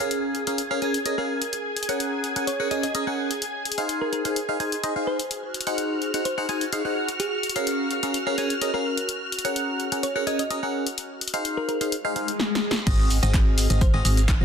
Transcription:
Already playing: G#4 G#5
0.00 C#4 G#4 A#4 F5
0.11 closed hi-hat
0.35 closed hi-hat
0.47 C#4 G#4 A#4 F5, closed hi-hat
0.58 closed hi-hat
0.71 C#4 G#4 A#4 F5
0.82 C#4 G#4 A#4 G#5, closed hi-hat
0.94 closed hi-hat
1.06 C#4 G#4 A#4 D#5, closed hi-hat
1.18 C#4 G#4 A#4 F5
1.42 closed hi-hat
1.53 closed hi-hat
1.77 closed hi-hat
1.83 closed hi-hat
1.89 C#4 G#4 A#4 F#5, closed hi-hat
2.00 closed hi-hat
2.24 closed hi-hat
2.36 C#4 G#4 A#4 F#5, closed hi-hat
2.47 C#5, closed hi-hat
2.60 C#4 G#4 A#4 F#5
2.71 C#4 G#4 A#4 D#5 G#5, closed hi-hat
2.83 D#5, closed hi-hat
2.95 C#4 G#4 A#4 D#5, closed hi-hat
3.07 C#4 G#4 A#4 F#5
3.31 closed hi-hat
3.42 closed hi-hat
3.65 closed hi-hat
3.72 closed hi-hat
3.78 D#4 G#4 C5 F5, closed hi-hat
3.89 closed hi-hat
4.01 A#4
4.13 A#4, closed hi-hat
4.25 D#4 G#4 C5 F5, closed hi-hat
4.36 closed hi-hat
4.49 D#4 G#4 C5 F5
4.60 D#4 G#4 C5 G#5, closed hi-hat
4.72 closed hi-hat
4.84 D#4 G#4 C5 D#5, closed hi-hat
4.96 D#4 G#4 C5 F5
5.07 C5
5.20 closed hi-hat
5.31 F#4 F6, closed hi-hat
5.54 closed hi-hat
5.61 closed hi-hat
5.67 D#4 G#4 C5 F#5, closed hi-hat
5.78 closed hi-hat
6.02 closed hi-hat
6.14 D#4 G#4 C5 F#5, closed hi-hat
6.25 C5, closed hi-hat
6.38 D#4 G#4 C5 F#5
6.49 D#4 G#4 C5 G#5, closed hi-hat
6.61 closed hi-hat
6.73 D#4 G#4 C5 F5, closed hi-hat
6.85 D#4 G#4 C5 F#5
7.08 closed hi-hat
7.20 G#4, closed hi-hat
7.43 closed hi-hat
7.49 closed hi-hat
7.56 C#4 G#4 A#4 F5, closed hi-hat
7.67 closed hi-hat
7.91 closed hi-hat
8.03 C#4 G#4 A#4 F5, closed hi-hat
8.14 closed hi-hat
8.27 C#4 G#4 A#4 F5
8.38 C#4 G#4 A#4 G#5, closed hi-hat
8.50 closed hi-hat
8.62 C#4 G#4 A#4 D#5, closed hi-hat
8.74 C#4 G#4 A#4 F5
8.98 closed hi-hat
9.09 closed hi-hat
9.32 closed hi-hat
9.39 closed hi-hat
9.45 C#4 G#4 A#4 F#5, closed hi-hat
9.56 closed hi-hat
9.80 closed hi-hat
9.92 C#4 G#4 A#4 F#5, closed hi-hat
10.03 C#5, closed hi-hat
10.16 C#4 G#4 A#4 F#5
10.27 C#4 G#4 A#4 D#5 G#5, closed hi-hat
10.39 D#5, closed hi-hat
10.50 C#4 G#4 A#4 D#5, closed hi-hat
10.63 C#4 G#4 A#4 F#5
10.87 closed hi-hat
10.98 closed hi-hat
11.21 closed hi-hat
11.28 closed hi-hat
11.34 D#4 G#4 C5 F5, closed hi-hat
11.45 closed hi-hat
11.57 A#4
11.68 A#4, closed hi-hat
11.81 D#4 G#4 C5 F5, closed hi-hat
11.92 closed hi-hat, swell
12.05 D#4 G#4 C5 F5
12.16 D#4 G#4 C5 F5, closed hi-hat
12.28 closed hi-hat
12.40 snare
12.55 snare
12.71 snare
12.87 G#1 C4 F#4 G#4 D#5 F5, kick, closed hi-hat, crash, shaker
12.99 snare
13.10 closed hi-hat, open hi-hat, shaker
13.23 G#1 C4 F#4 G#4 D#5, snare, closed hi-hat, shaker
13.34 kick, snare, clap, closed hi-hat, shaker
13.58 closed hi-hat, open hi-hat, shaker
13.70 G#1 C4 F#4 G#4 D#5, closed hi-hat, shaker
13.81 C5, kick, closed hi-hat, shaker
13.94 G#1 C4 F#4 G#4 D#5, snare
14.05 G#1 C4 F#4 G#4 D#5, closed hi-hat, open hi-hat, shaker
14.17 snare, closed hi-hat, shaker
14.28 kick, snare, clap, closed hi-hat, shaker
14.41 G#1 C4 F#4 G#4 D#5

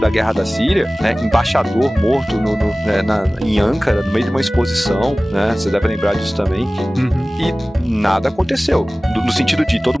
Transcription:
Already playing: E4
0.04 A1, bombo low, cowbell, long guiro
0.20 E2
0.35 C#4 E4 A4, bombo rim, high conga, short guiro
0.52 E5, low conga, short guiro
0.68 E2 C#5, bombo low, cowbell, long guiro
0.84 E5
0.99 E2 C#4 E4 A4 F#5, bombo rim, high conga, low conga, short guiro
1.16 E5, short guiro
1.32 B1 C#5, bombo low, cowbell, long guiro
1.47 F#2 E5
1.63 D4 F#4 B4 F#5, bombo rim, high conga, short guiro
1.80 E5, short guiro
1.96 E2 C#5, bombo low, cowbell, long guiro
2.13 E5
2.28 B1 E4 G#4 B4 F#5, bombo rim, high conga, short guiro
2.44 E5, short guiro
2.60 A1, bombo low, cowbell, long guiro
2.77 E2
2.93 E4 A4 C#5, bombo rim, high conga, short guiro
3.09 low conga, short guiro
3.25 E1, bombo low, cowbell, long guiro
3.42 high timbale
3.56 B1 E4 G#4 B4, bombo low, bombo rim, high conga, low conga, low timbale, short guiro
3.73 low timbale, short guiro
3.89 B1 D5, bombo low, cowbell, long guiro
4.05 F#2
4.21 D4 F#4 B4, bombo rim, high conga, short guiro
4.37 B4, high conga, short guiro
4.54 E2, bombo low, cowbell, long guiro
4.85 B1 B3 E4 G#4, bombo rim, high conga, low timbale, short guiro
5.02 G#4, bombo rim, short guiro
5.17 A1 A4, bombo low, cowbell, long guiro
5.34 E2
5.50 C#4 E4 A4, bombo rim, high conga, short guiro
5.66 B4, short guiro
5.82 E2 C#5, bombo low, cowbell, long guiro
5.98 C#5
6.13 E2 C#4 E4 A4, bombo rim, high conga, low conga, low timbale, short guiro
6.30 E4, short guiro
6.46 B1 F#4, bombo low, cowbell, long guiro
6.62 F#2 G#4
6.78 D4 F#4 B4, bombo rim, high conga, short guiro
6.95 F#4, short guiro
7.10 E2 G#4, bombo low, cowbell, long guiro
7.42 B1 E4 G#4 B4, bombo rim, high conga, low timbale, short guiro
7.59 short guiro
7.75 A1, bombo low, cowbell, long guiro
7.90 E2
8.07 E4 A4 C#5, bombo rim, high conga, short guiro
8.23 high conga, short guiro
8.39 E2, bombo low, cowbell, long guiro
8.71 E2 E4 A4 C#5, bombo low, bombo rim, high conga, low conga, short guiro
8.88 bombo rim, short guiro
9.03 B1 F#5, bombo low, cowbell, long guiro
9.19 F#2
9.36 D4 F#4 B4, bombo rim, high conga, short guiro
9.50 E5, short guiro
9.68 E2, bombo low, cowbell, long guiro
9.81 E5

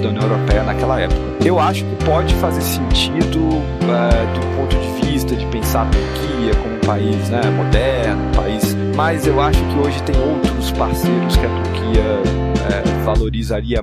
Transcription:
Already playing: G2 C3 D#3 G3 C4 D#4 G4
0.19 C3 D#3 G3 C4 D#4 G4, ride
0.49 C2 C3 D#3 G3 C4 D#4 G4, kick, ride
0.79 C4 D#4 G4, ride
1.09 G3 C4 D#4 G4, kick, ride
1.40 G2 C3 G3 C4 D#4 G4, snare, ride
1.69 G3 C4 D#4 G4, ride
2.00 D#2 C3 D#3 G3 C4 D#4 G4, ride
2.28 F2 C3 F3 A3 C4 F4 A4, kick, ride
2.60 C4 F4 A4, ride
2.90 F3 C4 F4 A4, kick, ride
3.20 C2 F3 C4 F4 A4, snare, ride
3.51 F3 C4 F4 A4, ride
3.80 F2 C3 F3 A3 C4 F4 A4, ride
4.11 F2 C3 F3 A3 C4 F4 A4, kick, ride
4.42 C4 F4 A4, ride
4.71 F3 C4 F4 A4, kick, ride
5.02 C2 F3 C4 F4 A4, snare, ride
5.32 F3 C4 F4 A4, ride
5.61 D2 F2 C3 F3 A3 C4 F4 A4, ride
5.92 C2 C3 D#3 G3 C4 D#4 G4 C5, kick, crash
6.21 C4 D#4 G4, ride
6.52 G3 C4 D#4 G4, kick, ride
6.82 G2 C3 G3 C4 D#4 G4, snare, ride
7.11 G3 C4 D#4 G4, ride
7.42 C3 D#3 G3 C4 D#4 G4, ride
7.71 C2 C3 D#3 G3 C4 D#4 G4, kick, ride
8.03 C4 D#4 G4, ride
8.33 G3 C4 D#4 G4, kick, ride
8.63 G2 C3 G3 C4 D#4 G4, snare, ride
8.93 G3 C4 D#4 G4, ride
9.22 C2 C3 D#3 G3 C4 D#4 G4, ride
9.52 F2 C3 F3 A3 C4 F4 A4 C5, kick, ride
9.84 C4 F4 A4, ride
10.13 F3 C4 F4, kick, ride
10.17 A4
10.43 C2 F3 C4 F4 A4, snare, ride
10.74 F3 C4 F4 A4, ride
11.02 F2 C3 F3 A3 C4 F4 A4, ride
11.33 F2 C3 F3 A3 C4 F4 A4, kick, ride
11.65 C4 F4 A4, ride
11.93 F3 C4 F4 A4, kick, ride
12.24 C2 F3 C4 F4 A4, snare
12.54 F3 C4 F4 A4, snare
12.69 snare
12.84 D2 F2 C3 F3 A3 C4 F4 A4, snare
13.15 C2, kick, closed hi-hat
13.46 closed hi-hat
13.76 kick, closed hi-hat

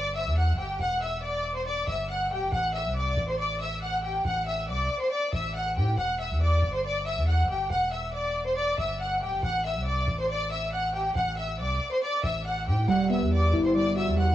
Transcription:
Already playing: G1 D5 D6
0.15 E5 E6
0.26 E2
0.37 F#5 F#6
0.53 G1
0.58 G4 G5
0.80 E1 F#5 F#6
1.02 E5 E6
1.23 D5 D6
1.55 C5 C6
1.66 D5 D6
1.87 G1 E5 E6
2.09 F#5 F#6
2.31 D1 G4 G5
2.41 G1
2.52 A1 F#5 F#6
2.74 E5 E6
2.85 C2
2.95 D5 D6
3.17 A1
3.28 C5 C6
3.38 D5 D6
3.60 E5 E6
3.82 F#5 F#6
4.03 G4 G5
4.25 A1 F#5 F#6
4.46 E5 E6
4.68 C2 D5 D6
5.00 C5 C6
5.11 D5 D6
5.33 A1 E5 E6
5.54 F#5 F#6
5.76 A2 G4 G5
5.97 E1 F#5 F#6
6.20 E5 E6
6.30 E2
6.41 D5 D6
6.62 G1
6.73 C5 C6
6.84 D5 D6
7.06 E5 E6
7.16 E2
7.27 F#5 F#6
7.43 G1
7.49 G4 G5
7.70 E1 F#5 F#6
7.92 E5 E6
8.13 D5 D6
8.45 C5 C6
8.56 D5 D6
8.78 G1 E5 E6
9.00 F#5 F#6
9.21 D1 G4 G5
9.32 G1
9.43 A1 F#5 F#6
9.65 E5 E6
9.75 C2
9.86 D5 D6
10.08 A1
10.19 C5 C6
10.29 D5 D6
10.51 E5 E6
10.72 F#5 F#6
10.94 G4 G5
11.15 A1 F#5 F#6
11.37 E5 E6
11.59 C2 D5 D6
11.91 C5 C6
12.02 D5 D6
12.23 A1 E5 E6
12.45 F#5 F#6
12.67 A2 G4 G5
12.88 E1 G3 F#5 F#6
13.10 B3 E5 E6
13.21 E2
13.31 G3 D5 D6
13.53 G1 E4
13.64 C5 C6
13.75 G3 D5 D6
13.95 F#4 E5 E6
14.07 E2
14.17 G3 F#5 F#6

